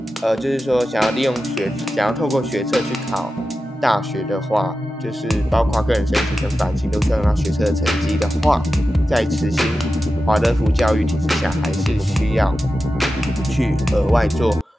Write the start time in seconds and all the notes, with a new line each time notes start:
Already playing: C3 D#3 D4
0.07 closed hi-hat
0.16 finger snap, kick, closed hi-hat
0.38 kick, high conga
0.59 closed hi-hat
0.72 high conga
0.80 closed hi-hat
1.02 snare, closed hi-hat, high conga
1.23 closed hi-hat
1.36 finger snap, closed hi-hat, high conga
1.45 closed hi-hat
1.57 finger snap, kick
1.65 high conga, low conga
1.79 closed hi-hat
1.88 D#4, finger snap, kick, closed hi-hat
2.08 kick, high conga
2.30 closed hi-hat
2.43 high conga
2.52 closed hi-hat
2.73 snare, closed hi-hat, high conga
2.95 finger snap, closed hi-hat
3.08 closed hi-hat, high conga
3.16 closed hi-hat
3.37 high conga, low conga
3.50 closed hi-hat
5.30 C2 C3 D#3 D4, finger snap, kick, closed hi-hat
5.52 kick
5.73 closed hi-hat
5.95 closed hi-hat
6.16 snare, clap, closed hi-hat
6.38 finger snap, closed hi-hat
6.50 closed hi-hat
6.59 closed hi-hat
6.93 closed hi-hat
7.02 C2, finger snap, kick, closed hi-hat
7.23 D#2, kick
7.45 closed hi-hat
7.66 closed hi-hat
7.88 snare, clap, closed hi-hat
8.09 closed hi-hat
8.22 finger snap, closed hi-hat
8.31 closed hi-hat
8.43 finger snap, kick
8.65 closed hi-hat
8.73 C2, finger snap, kick, closed hi-hat
8.95 D#2, kick
9.16 closed hi-hat
9.38 closed hi-hat
9.59 snare, clap, closed hi-hat
9.81 finger snap, closed hi-hat
9.93 closed hi-hat
10.02 closed hi-hat
10.36 closed hi-hat
10.45 C2, finger snap, kick, closed hi-hat
10.66 D#2, kick
10.79 finger snap
10.88 closed hi-hat
11.09 closed hi-hat
11.31 snare, clap, closed hi-hat
11.52 D#2, closed hi-hat
11.65 finger snap, closed hi-hat
11.73 G2, closed hi-hat
11.86 finger snap, kick
12.08 closed hi-hat
12.16 C2 F4, finger snap, kick, closed hi-hat
12.38 kick
12.59 closed hi-hat
12.80 closed hi-hat
13.02 snare, clap, closed hi-hat
13.23 finger snap, closed hi-hat
13.36 closed hi-hat
13.45 closed hi-hat
13.79 closed hi-hat
13.87 C2, finger snap, kick, closed hi-hat
14.09 D#2, kick
14.30 closed hi-hat
14.52 closed hi-hat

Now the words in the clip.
呃，就是说想要利用学，想要透过学测去考大学的话。就是包括个人申请跟繁星都需要用到学测的成绩的话，在慈心华德福教育体制下，还是需要去额外做